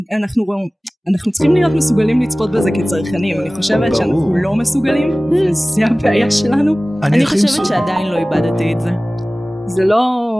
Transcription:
0, 0, Header, 1, 2, 480
1, 0, Start_track
1, 0, Key_signature, -3, "major"
1, 0, Tempo, 771208
1, 879, Time_signature, 6, 3, 24, 8
1, 6178, End_track
2, 0, Start_track
2, 0, Title_t, "Upright piano"
2, 0, Program_c, 0, 0
2, 869, Note_on_c, 0, 63, 48
2, 877, Note_on_c, 0, 39, 53
2, 877, Note_on_c, 0, 67, 48
2, 878, Note_on_c, 0, 51, 48
2, 880, Note_on_c, 0, 70, 58
2, 1009, Control_c, 0, 64, 127
2, 1574, Note_off_c, 0, 39, 0
2, 1575, Note_off_c, 0, 51, 0
2, 1594, Note_off_c, 0, 67, 0
2, 1594, Note_on_c, 0, 56, 47
2, 1595, Note_on_c, 0, 62, 43
2, 1596, Note_off_c, 0, 63, 0
2, 1596, Note_on_c, 0, 65, 47
2, 1597, Note_on_c, 0, 43, 47
2, 1599, Note_on_c, 0, 31, 45
2, 1601, Note_off_c, 0, 70, 0
2, 1603, Note_on_c, 0, 71, 50
2, 1604, Note_on_c, 0, 67, 46
2, 1609, Control_c, 0, 64, 0
2, 1720, Control_c, 0, 64, 127
2, 2295, Note_off_c, 0, 43, 0
2, 2296, Note_off_c, 0, 31, 0
2, 2310, Note_off_c, 0, 67, 0
2, 2313, Note_on_c, 0, 63, 52
2, 2318, Note_off_c, 0, 56, 0
2, 2319, Note_off_c, 0, 62, 0
2, 2319, Note_off_c, 0, 65, 0
2, 2320, Note_on_c, 0, 67, 47
2, 2321, Note_on_c, 0, 39, 50
2, 2321, Note_on_c, 0, 51, 57
2, 2321, Note_on_c, 0, 72, 57
2, 2323, Note_off_c, 0, 71, 0
2, 2328, Control_c, 0, 64, 0
2, 2437, Control_c, 0, 64, 127
2, 3017, Note_off_c, 0, 39, 0
2, 3017, Note_off_c, 0, 51, 0
2, 3029, Note_off_c, 0, 72, 0
2, 3030, Note_off_c, 0, 67, 0
2, 3031, Note_on_c, 0, 61, 45
2, 3034, Note_on_c, 0, 51, 47
2, 3034, Note_on_c, 0, 65, 43
2, 3035, Note_on_c, 0, 39, 47
2, 3038, Note_off_c, 0, 63, 0
2, 3038, Note_on_c, 0, 72, 46
2, 3039, Note_on_c, 0, 67, 42
2, 3041, Note_on_c, 0, 75, 60
2, 3051, Control_c, 0, 64, 0
2, 3154, Control_c, 0, 64, 127
2, 3734, Note_off_c, 0, 39, 0
2, 3734, Note_off_c, 0, 51, 0
2, 3751, Note_off_c, 0, 72, 0
2, 3754, Note_on_c, 0, 68, 56
2, 3757, Note_off_c, 0, 61, 0
2, 3758, Note_off_c, 0, 65, 0
2, 3760, Note_on_c, 0, 32, 52
2, 3761, Note_off_c, 0, 67, 0
2, 3761, Note_on_c, 0, 44, 55
2, 3761, Note_on_c, 0, 72, 54
2, 3762, Note_off_c, 0, 75, 0
2, 3771, Control_c, 0, 64, 0
2, 3773, Note_on_c, 0, 75, 55
2, 3868, Control_c, 0, 64, 127
2, 4702, Note_off_c, 0, 72, 0
2, 4708, Note_off_c, 0, 75, 0
2, 4716, Note_on_c, 0, 87, 43
2, 4721, Note_on_c, 0, 79, 34
2, 4833, Note_off_c, 0, 87, 0
2, 4833, Note_on_c, 0, 84, 48
2, 4835, Note_off_c, 0, 79, 0
2, 4837, Note_on_c, 0, 75, 40
2, 4951, Note_off_c, 0, 84, 0
2, 4953, Note_off_c, 0, 75, 0
2, 4956, Note_on_c, 0, 82, 42
2, 4961, Note_on_c, 0, 74, 37
2, 5073, Note_off_c, 0, 82, 0
2, 5076, Note_off_c, 0, 74, 0
2, 5076, Note_on_c, 0, 80, 44
2, 5083, Note_on_c, 0, 72, 40
2, 5173, Note_off_c, 0, 68, 0
2, 5176, Note_off_c, 0, 32, 0
2, 5177, Note_off_c, 0, 44, 0
2, 5188, Note_on_c, 0, 65, 58
2, 5192, Note_on_c, 0, 46, 59
2, 5194, Note_on_c, 0, 70, 50
2, 5195, Note_on_c, 0, 34, 60
2, 5202, Note_on_c, 0, 74, 60
2, 5209, Control_c, 0, 64, 0
2, 5304, Control_c, 0, 64, 127
2, 5307, Note_off_c, 0, 80, 0
2, 5310, Note_off_c, 0, 72, 0
2, 6178, Note_off_c, 0, 34, 0
2, 6178, Note_off_c, 0, 46, 0
2, 6178, Note_off_c, 0, 65, 0
2, 6178, Note_off_c, 0, 70, 0
2, 6178, Note_off_c, 0, 74, 0
2, 6178, End_track
0, 0, End_of_file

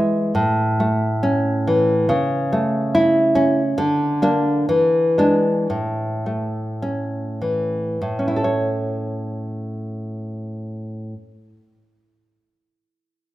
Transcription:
0, 0, Header, 1, 2, 480
1, 0, Start_track
1, 0, Key_signature, 3, "major"
1, 0, Tempo, 878477
1, 196, Time_signature, 2, 2, 24, 8
1, 1151, Tempo, 841515
1, 2111, Tempo, 899550
1, 2591, Tempo, 1008403
1, 3071, Tempo, 1147228
1, 4511, Tempo, 1113173
1, 6324, End_track
2, 0, Start_track
2, 0, Title_t, "Nylon-string guitar"
2, 0, Program_c, 0, 24
2, 0, Note_on_c, 0, 52, 73
2, 0, Note_on_c, 0, 56, 54
2, 0, Note_on_c, 0, 64, 69
2, 93, Note_off_c, 0, 64, 0
2, 171, Note_off_c, 0, 52, 0
2, 190, Note_on_c, 0, 45, 65
2, 196, Note_off_c, 0, 56, 0
2, 437, Note_on_c, 0, 57, 55
2, 672, Note_on_c, 0, 61, 69
2, 915, Note_on_c, 0, 52, 58
2, 1055, Note_off_c, 0, 61, 0
2, 1126, Note_off_c, 0, 45, 0
2, 1141, Note_on_c, 0, 49, 70
2, 1150, Note_off_c, 0, 52, 0
2, 1151, Note_off_c, 0, 57, 0
2, 1390, Note_on_c, 0, 57, 54
2, 1630, Note_on_c, 0, 64, 86
2, 1862, Note_on_c, 0, 61, 67
2, 2011, Note_off_c, 0, 64, 0
2, 2082, Note_off_c, 0, 49, 0
2, 2104, Note_on_c, 0, 50, 76
2, 2107, Note_off_c, 0, 61, 0
2, 2109, Note_off_c, 0, 57, 0
2, 2341, Note_on_c, 0, 58, 56
2, 2344, Note_on_c, 0, 62, 82
2, 2567, Note_off_c, 0, 58, 0
2, 2568, Note_off_c, 0, 62, 0
2, 2573, Note_off_c, 0, 50, 0
2, 2590, Note_on_c, 0, 52, 66
2, 2825, Note_on_c, 0, 56, 46
2, 2829, Note_on_c, 0, 62, 69
2, 3053, Note_off_c, 0, 56, 0
2, 3055, Note_off_c, 0, 62, 0
2, 3056, Note_off_c, 0, 52, 0
2, 3071, Note_on_c, 0, 45, 49
2, 3307, Note_on_c, 0, 57, 39
2, 3542, Note_on_c, 0, 61, 47
2, 3790, Note_on_c, 0, 52, 37
2, 3941, Note_off_c, 0, 61, 0
2, 4021, Note_off_c, 0, 45, 0
2, 4037, Note_off_c, 0, 52, 0
2, 4039, Note_off_c, 0, 57, 0
2, 4041, Note_on_c, 0, 45, 49
2, 4114, Note_on_c, 0, 61, 41
2, 4150, Note_on_c, 0, 64, 41
2, 4186, Note_on_c, 0, 69, 41
2, 4218, Note_off_c, 0, 64, 0
2, 4219, Note_on_c, 0, 73, 40
2, 5371, Note_off_c, 0, 45, 0
2, 5446, Note_off_c, 0, 61, 0
2, 5521, Note_off_c, 0, 69, 0
2, 5555, Note_off_c, 0, 73, 0
2, 6324, End_track
0, 0, End_of_file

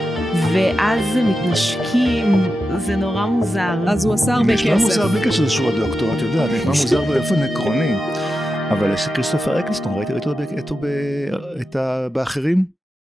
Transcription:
0, 0, Header, 1, 5, 480
1, 0, Start_track
1, 0, Tempo, 540541
1, 389, Time_signature, 4, 2, 24, 8
1, 10787, End_track
2, 0, Start_track
2, 0, Title_t, "Lead electric guitar"
2, 0, Program_c, 0, 29
2, 0, Note_on_c, 0, 70, 100
2, 139, Note_off_c, 0, 70, 0
2, 143, Note_on_c, 0, 69, 94
2, 377, Note_off_c, 0, 69, 0
2, 381, Note_on_c, 0, 70, 101
2, 865, Note_on_c, 0, 72, 96
2, 879, Note_off_c, 0, 70, 0
2, 1313, Note_off_c, 0, 72, 0
2, 1347, Note_on_c, 0, 74, 101
2, 1828, Note_on_c, 0, 70, 88
2, 1843, Note_off_c, 0, 74, 0
2, 2163, Note_off_c, 0, 70, 0
2, 3989, Note_on_c, 0, 67, 93
2, 4226, Note_off_c, 0, 67, 0
2, 4229, Note_on_c, 0, 70, 121
2, 4580, Note_off_c, 0, 70, 0
2, 4584, Note_on_c, 0, 69, 99
2, 4695, Note_off_c, 0, 69, 0
2, 4705, Note_on_c, 0, 69, 106
2, 4930, Note_off_c, 0, 69, 0
2, 4942, Note_on_c, 0, 70, 100
2, 5870, Note_off_c, 0, 70, 0
2, 6151, Note_on_c, 0, 75, 89
2, 10103, Note_off_c, 0, 75, 0
2, 10787, End_track
3, 0, Start_track
3, 0, Title_t, "Synth texture"
3, 0, Program_c, 1, 99
3, 0, Note_on_c, 1, 63, 84
3, 6158, Note_off_c, 1, 63, 0
3, 10787, End_track
4, 0, Start_track
4, 0, Title_t, "Analog synth pad"
4, 0, Program_c, 2, 89
4, 0, Note_on_c, 2, 51, 83
4, 0, Note_on_c, 2, 58, 61
4, 0, Note_on_c, 2, 65, 74
4, 0, Note_on_c, 2, 67, 67
4, 6134, Note_off_c, 2, 51, 0
4, 6145, Note_on_c, 2, 51, 76
4, 6149, Note_off_c, 2, 65, 0
4, 6149, Note_off_c, 2, 67, 0
4, 6151, Note_off_c, 2, 58, 0
4, 6214, Note_on_c, 2, 58, 77
4, 6285, Note_on_c, 2, 65, 77
4, 6357, Note_on_c, 2, 67, 76
4, 10097, Note_off_c, 2, 51, 0
4, 10166, Note_off_c, 2, 58, 0
4, 10237, Note_off_c, 2, 65, 0
4, 10309, Note_off_c, 2, 67, 0
4, 10787, End_track
5, 0, Start_track
5, 0, Title_t, "Synth arpeggio sound"
5, 0, Program_c, 3, 84
5, 152, Note_on_c, 3, 39, 77
5, 272, Note_off_c, 3, 39, 0
5, 391, Note_on_c, 3, 45, 103
5, 511, Note_off_c, 3, 45, 0
5, 631, Note_on_c, 3, 39, 78
5, 813, Note_off_c, 3, 39, 0
5, 871, Note_on_c, 3, 39, 77
5, 943, Note_off_c, 3, 39, 0
5, 1114, Note_on_c, 3, 45, 76
5, 1294, Note_off_c, 3, 45, 0
5, 1353, Note_on_c, 3, 45, 98
5, 1473, Note_off_c, 3, 45, 0
5, 1594, Note_on_c, 3, 51, 76
5, 1664, Note_off_c, 3, 51, 0
5, 1833, Note_on_c, 3, 39, 76
5, 1952, Note_off_c, 3, 39, 0
5, 2073, Note_on_c, 3, 45, 101
5, 2193, Note_off_c, 3, 45, 0
5, 2313, Note_on_c, 3, 39, 80
5, 2493, Note_off_c, 3, 39, 0
5, 2552, Note_on_c, 3, 39, 75
5, 2624, Note_off_c, 3, 39, 0
5, 2791, Note_on_c, 3, 45, 78
5, 2972, Note_off_c, 3, 45, 0
5, 3032, Note_on_c, 3, 45, 105
5, 3152, Note_off_c, 3, 45, 0
5, 3271, Note_on_c, 3, 51, 84
5, 3343, Note_off_c, 3, 51, 0
5, 3512, Note_on_c, 3, 39, 78
5, 3632, Note_off_c, 3, 39, 0
5, 3750, Note_on_c, 3, 45, 98
5, 3871, Note_off_c, 3, 45, 0
5, 3991, Note_on_c, 3, 39, 78
5, 4172, Note_off_c, 3, 39, 0
5, 4230, Note_on_c, 3, 39, 82
5, 4302, Note_off_c, 3, 39, 0
5, 4468, Note_on_c, 3, 45, 78
5, 4651, Note_off_c, 3, 45, 0
5, 4709, Note_on_c, 3, 45, 101
5, 4830, Note_off_c, 3, 45, 0
5, 4949, Note_on_c, 3, 51, 76
5, 5022, Note_off_c, 3, 51, 0
5, 5188, Note_on_c, 3, 39, 85
5, 5310, Note_off_c, 3, 39, 0
5, 5431, Note_on_c, 3, 51, 78
5, 5551, Note_off_c, 3, 51, 0
5, 5673, Note_on_c, 3, 58, 74
5, 5744, Note_off_c, 3, 58, 0
5, 5912, Note_on_c, 3, 43, 79
5, 5984, Note_off_c, 3, 43, 0
5, 6151, Note_on_c, 3, 39, 90
5, 6373, Note_off_c, 3, 39, 0
5, 10787, End_track
0, 0, End_of_file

